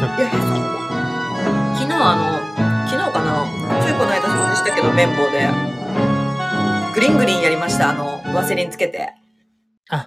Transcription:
0.00 0.33 A5 medium
0.06 0.31 F#4 medium
0.06 0.35 F#5 medium
0.31 0.56 B1 medium
0.31 0.56 B2 medium
0.31 0.56 E3 medium
0.31 0.56 F#3 medium
0.31 0.56 B3 medium
0.31 0.56 E4 medium
0.31 0.86 E4 medium
0.31 0.56 F#4 medium
0.31 0.87 E5 medium
0.31 0.89 C#6 medium
0.88 1.13 F#1 medium
0.88 1.13 F#2 soft
0.88 1.13 E3 soft
0.88 1.12 F#3 soft
0.88 1.13 F#3 soft
0.88 1.12 B3 soft
0.88 1.13 B3 soft
0.88 1.12 E4 soft
0.88 1.13 F#4 soft
0.88 1.30 F#4 medium
0.88 1.46 B5 medium
0.94 1.31 F#5 medium
1.17 1.45 B1 medium
1.25 1.32 A#1 soft
1.31 1.38 B1 medium
1.31 1.72 C#5 medium
1.35 1.46 C2 medium
1.35 1.77 C#6 medium
1.45 1.69 C#2 medium
1.45 1.69 C#3 medium
1.45 1.69 E3 medium
1.45 1.69 G#3 medium
1.45 1.70 G#3 medium
1.45 1.69 C#4 medium
1.45 1.69 E4 medium
1.45 2.58 G#5 loud
1.76 1.82 B4 medium
1.76 1.82 B5 medium
1.89 2.28 A4 medium
1.89 2.28 A5 medium
2.02 2.25 G#1 medium
2.02 2.26 G#1 medium
2.02 2.26 G#2 medium
2.02 2.26 C#3 soft
2.02 2.26 E3 soft
2.02 2.26 G#3 soft
2.02 2.25 C#4 soft
2.02 2.26 E4 medium
2.32 2.44 G#4 medium
2.32 2.45 G#5 medium
2.57 2.81 A1 loud
2.57 2.82 A1 medium
2.57 2.82 A2 medium
2.57 2.81 C#3 medium
2.57 2.82 E3 medium
2.57 2.81 A3 medium
2.57 2.82 A3 medium
2.57 2.81 C#4 medium
2.57 2.82 E4 medium
2.57 3.40 F#4 medium
2.57 3.40 F#5 medium
2.57 3.15 A5 medium
3.13 3.38 E1 medium
3.13 3.38 E2 medium
3.13 3.38 C#3 soft
3.13 3.38 E3 soft
3.13 3.38 A3 soft
3.13 3.38 C#4 soft
3.13 3.38 E4 medium
3.13 3.43 B5 medium
3.43 3.70 G#1 medium
3.43 3.71 C#6 loud
3.50 3.57 G1 soft
3.56 3.63 G#1 medium
3.63 3.70 A1 medium
3.69 3.94 A#1 medium
3.69 3.94 A#2 medium
3.69 3.94 C#3 medium
3.69 3.93 F#3 medium
3.69 3.94 A#3 medium
3.69 4.10 C#4 medium
3.69 3.94 E4 medium
3.69 3.94 F#4 medium
3.69 4.10 C#5 medium
3.69 4.84 A#5 loud
4.11 4.26 G#4 medium
4.11 4.26 G#5 loud
4.25 4.50 A#1 medium
4.25 4.50 A#2 medium
4.25 4.50 C#3 medium
4.25 4.50 F#3 medium
4.25 4.50 A#3 medium
4.25 4.50 E4 soft
4.25 4.50 E4 medium
4.25 4.50 F#4 medium
4.25 4.66 F#4 medium
4.25 4.65 F#5 loud
4.67 5.64 D4 medium
4.67 5.63 D5 medium
4.82 5.06 B1 loud
4.82 5.06 B1 medium
4.82 5.06 B2 medium
4.82 5.06 C#3 medium
4.82 5.06 F#3 medium
4.82 5.06 B3 medium
4.82 5.06 C#4 medium
4.82 5.06 D4 medium
4.82 5.39 B5 loud
5.38 5.63 F#1 medium
5.38 5.63 F#2 medium
5.38 5.63 C#3 soft
5.38 5.63 F#3 soft
5.38 5.62 B3 soft
5.38 5.63 B3 soft
5.38 5.62 C#4 soft
5.38 5.62 D4 soft
5.38 5.63 D4 medium
5.38 5.96 F#5 medium
5.67 5.95 B1 medium
5.75 5.82 A#1 medium
5.81 5.88 B1 medium
5.88 5.95 C2 medium
5.94 6.19 C#2 medium
5.94 6.19 C#3 medium
5.94 6.19 F3 medium
5.94 6.19 G#3 medium
5.94 6.19 C#4 medium
5.94 6.20 C#4 medium
5.94 6.35 C#4 medium
5.94 6.19 F4 medium
5.94 6.20 G#4 medium
5.94 6.40 C#5 medium
5.94 7.63 C#6 loud
6.39 6.78 F#4 medium
6.39 6.78 F#5 loud
6.50 6.76 G#1 medium
6.50 6.76 G#2 medium
6.50 6.76 F3 medium
6.50 6.75 G#3 medium
6.50 6.76 G#3 medium
6.50 6.75 C#4 soft
6.50 6.76 C#4 soft
6.50 6.75 F4 medium
6.50 6.76 G#4 medium
6.81 6.88 F4 medium
6.81 6.88 F5 medium
6.96 7.93 F4 medium
6.96 7.93 F5 loud
7.07 7.33 C#2 medium
7.07 7.33 C#2 loud
7.07 7.33 C#3 medium
7.07 7.33 F3 medium
7.07 7.33 G#3 medium
7.07 7.32 C#4 medium
7.07 7.33 C#4 medium
7.07 7.33 F4 medium
7.07 7.33 G#4 medium
7.66 7.91 C#2 medium
7.66 7.91 C#3 medium
7.66 7.91 F3 medium
7.66 7.91 B3 medium
7.66 7.92 B3 soft
7.66 7.91 C#4 soft
7.66 7.91 F4 medium
7.66 7.92 G#4 medium
7.66 8.25 G#5 medium
8.24 8.48 F#1 medium
8.24 8.49 F#2 soft
8.24 8.48 A3 soft
8.24 8.48 C#4 soft
8.24 8.49 C#4 soft
8.24 8.48 F#4 soft
8.24 8.49 F#4 soft
8.24 8.49 A4 medium
8.24 8.51 F#5 medium
8.24 8.51 A5 medium

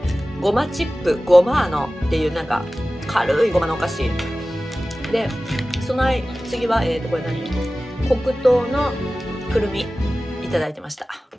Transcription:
0.00 0.74 F#2 medium
0.00 2.03 C#3 soft
0.00 1.98 F#3 medium
0.00 0.52 C#4 medium
0.00 1.98 F#4 medium
0.00 0.26 A4 soft
0.00 0.52 A4 soft
0.00 1.98 C#5 soft
0.00 1.98 A5 soft
0.00 taiko medium
0.04 0.14 F#1 medium
0.04 0.12 F#1 medium
0.04 1.99 A3 soft
0.53 0.61 F#1 soft
0.53 0.63 F#1 soft
0.53 1.02 C#4 medium
0.53 1.51 A4 medium
0.53 0.63 A4 soft
0.78 0.86 F#1 medium
0.78 0.88 F#1 medium
0.78 1.02 A4 medium
0.78 taiko medium
1.02 1.10 F#1 soft
1.02 1.13 F#1 soft
1.02 1.52 B3 medium
1.02 1.13 G#4 soft
1.28 1.36 F#1 soft
1.28 1.38 F#1 soft
1.28 1.37 A4 soft
1.52 1.62 F#1 medium
1.52 1.61 F#1 medium
1.52 2.02 A3 medium
1.52 1.76 A4 medium
1.52 2.02 C#5 medium
1.52 taiko medium
1.77 1.85 F#1 soft
1.77 1.88 F#1 soft
1.77 1.85 G#4 soft
2.02 2.11 G#1 medium
2.02 2.13 G#1 medium
2.02 5.85 E3 soft
2.02 5.85 G#3 soft
2.02 3.00 B3 medium
2.02 5.83 B3 soft
2.02 2.52 B4 medium
2.02 2.26 B4 soft
2.02 5.83 B4 soft
2.02 6.97 E5 soft
2.02 5.96 G#5 soft
2.02 taiko medium
2.51 2.62 G#1 soft
2.51 2.60 G#1 soft
2.51 3.00 G#4 medium
2.51 2.60 B4 soft
2.76 2.86 G#1 medium
2.76 2.85 G#1 medium
2.76 3.00 B4 soft
2.76 taiko medium
3.01 3.12 G#1 soft
3.01 3.10 G#1 soft
3.01 3.52 G#4 medium
3.01 3.09 A4 soft
3.01 4.48 C#5 medium
3.25 3.36 G#1 soft
3.25 3.36 B4 soft
3.51 3.61 G#1 medium
3.51 3.60 G#1 medium
3.51 4.01 F#4 medium
3.51 3.75 B4 medium
3.51 taiko medium
3.75 3.86 G#1 soft
3.75 3.85 G#1 soft
3.75 3.86 A4 soft
4.00 4.10 G#1 medium
4.00 4.50 E4 medium
4.00 4.25 B4 medium
4.00 taiko medium
4.50 4.60 G#1 soft
4.50 4.59 G#1 soft
4.50 5.00 E4 medium
4.50 4.60 B4 soft
4.50 6.01 B4 medium
4.75 4.85 G#1 medium
4.75 4.99 B4 medium
4.75 taiko medium
5.00 5.10 G#1 soft
5.00 5.51 C#4 medium
5.00 5.10 A4 soft
5.24 5.34 G#1 soft
5.24 5.34 B4 soft
5.24 taiko low-mid medium
5.49 5.59 G#1 medium
5.49 5.58 G#1 medium
5.49 5.99 B3 medium
5.49 5.74 B4 medium
5.49 taiko mid medium
5.74 5.85 G#1 soft
5.74 5.84 G#1 soft
5.74 5.85 A4 soft
5.74 taiko low medium
6.00 6.10 B1 medium
6.00 6.09 B1 medium
6.00 7.97 D3 medium
6.00 9.95 F#3 medium
6.00 6.98 B3 medium
6.00 7.95 D4 medium
6.00 6.50 G#4 medium
6.00 7.95 B4 medium
6.00 6.24 B4 medium
6.00 7.95 F#5 medium
6.00 taiko medium
6.50 6.58 B1 soft
6.50 6.60 B1 soft
6.50 7.00 F#4 soft
6.50 6.59 B4 soft
6.75 6.85 B1 medium
6.75 6.83 B1 medium
6.75 7.00 B4 medium
6.75 taiko medium
7.00 7.08 B1 soft
7.00 7.10 B1 soft
7.00 7.49 E4 medium
7.00 7.49 G#4 medium
7.00 7.10 A4 soft
7.00 8.01 D5 soft
7.25 7.33 B1 soft
7.25 7.35 B1 medium
7.25 7.36 B4 medium
7.50 7.58 B1 medium
7.50 7.60 B1 medium
7.50 8.00 D4 medium
7.50 8.00 F#4 medium
7.50 taiko medium
7.54 7.75 B4 medium
7.74 7.82 B1 medium
7.74 7.85 B1 soft
7.74 7.86 A4 medium
7.99 8.07 F#1 medium
7.99 8.10 F#1 medium
7.99 9.96 C#3 medium
7.99 9.99 A3 medium
7.99 9.00 C#4 medium
7.99 8.49 A4 medium
7.99 10.00 A4 medium
7.99 8.25 A4 medium
7.99 10.00 C#5 medium
7.99 9.95 A5 medium
7.99 taiko medium
8.50 8.58 F#1 medium
8.50 8.60 F#1 soft
8.50 8.61 A4 soft
8.50 8.99 C#5 medium
8.74 8.85 F#1 medium
8.74 8.83 F#1 medium
8.74 8.99 A4 medium
8.74 taiko medium
8.99 9.07 F#1 medium
8.99 9.09 F#1 soft
8.99 9.49 F#4 medium
8.99 9.99 A4 medium
9.04 9.12 G#4 soft
9.24 9.32 F#1 medium
9.24 9.34 F#1 medium
9.24 9.35 A4 medium
9.48 9.56 F#1 medium
9.48 9.59 F#1 medium
9.48 9.99 E4 medium
9.48 9.73 A4 medium
9.48 taiko medium
9.73 9.81 F#1 medium
9.73 9.84 F#1 medium
9.73 9.83 G#4 soft
9.98 10.06 G#1 medium
9.98 10.09 G#1 medium
9.98 10.63 E3 medium
9.98 10.63 G#3 medium
9.98 10.63 B3 medium
9.98 10.47 G#4 medium
9.98 10.63 G#4 medium
9.98 10.22 B4 medium
9.98 10.63 E5 medium
9.98 10.63 G#5 medium
9.98 taiko medium
10.48 10.56 G#1 medium
10.48 10.59 G#1 soft
10.48 10.57 B4 soft
10.48 10.63 B4 medium

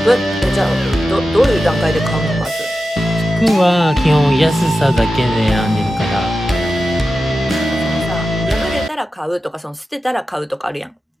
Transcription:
0.00 0.39 G2 medium
0.00 0.41 G3 medium
0.00 0.41 D4 loud
0.00 0.41 G4 loud
0.00 0.91 D5 medium
0.42 0.90 C2 medium
0.42 0.92 C3 medium
0.42 0.92 G3 medium
0.42 0.92 C4 medium
0.42 kick loud
0.42 open hi-hat medium
0.93 1.41 E2 medium
0.93 1.42 E3 medium
0.93 1.42 B3 medium
0.93 1.43 E4 medium
0.93 kick loud
1.44 1.91 A1 medium
1.44 1.93 A2 medium
1.44 1.94 E3 medium
1.44 1.94 A3 medium
1.44 1.92 D5 loud
1.44 kick loud
1.44 open hi-hat medium
1.95 2.42 A1 medium
1.95 2.36 A2 medium
1.95 2.36 E3 medium
1.95 2.42 E5 medium
2.45 3.50 E5 medium
2.45 open hi-hat medium
2.96 3.43 A1 medium
2.96 3.36 A2 medium
2.96 3.37 E3 medium
3.46 5.51 A5 medium
3.46 snare loud
3.46 open hi-hat medium
3.97 4.44 C2 medium
3.97 4.46 C3 loud
3.97 4.46 G3 medium
3.97 4.46 C4 loud
3.97 kick medium
4.47 4.95 A1 medium
4.47 4.87 A2 medium
4.47 4.88 E3 medium
4.47 open hi-hat soft
4.97 5.45 A1 medium
4.97 5.46 A2 medium
4.97 5.46 E3 medium
4.97 5.47 A3 loud
4.97 kick loud
5.48 5.95 A1 medium
5.48 5.89 A2 medium
5.48 5.89 E3 medium
5.48 6.54 G5 loud
5.48 kick medium
5.48 open hi-hat soft
5.99 6.46 A#1 medium
5.99 6.48 A#2 medium
5.99 6.48 F3 medium
5.99 6.49 A#3 loud
6.49 6.96 F2 medium
6.49 6.98 F3 medium
6.49 6.98 C4 medium
6.49 6.99 F4 loud
6.49 7.48 E5 medium
6.49 kick loud
6.49 open hi-hat medium
6.99 7.47 C2 medium
6.99 7.49 C3 medium
6.99 7.49 G3 loud
6.99 7.49 C4 medium
6.99 kick loud
7.49 7.98 D#2 medium
7.49 7.99 D#3 medium
7.49 7.99 A#3 loud
7.49 7.99 D#4 loud
7.49 8.88 E5 medium
7.49 snare loud
7.49 open hi-hat medium
8.00 8.48 A1 medium
8.00 8.41 A2 medium
8.00 8.41 E3 medium
8.50 8.88 D2 loud
8.50 8.88 D3 medium
8.50 8.88 A3 loud
8.50 8.88 D4 loud
8.50 kick loud
8.50 open hi-hat medium

